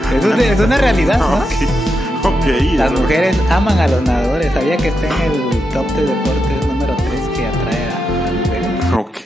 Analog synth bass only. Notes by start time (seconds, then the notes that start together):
0.03 E1
0.40 G1
0.77 G1
1.13 E1
1.50 E1
1.87 E1
2.23 E1
2.60 E1
2.96 E1
3.33 B1
3.70 E2
4.06 G1
4.43 G1
4.79 G1
5.16 G1
5.52 G1
5.89 G1
6.25 B1
6.62 B1
6.99 F1
7.35 F1
7.72 F1
8.08 F1
8.45 F1
8.81 F2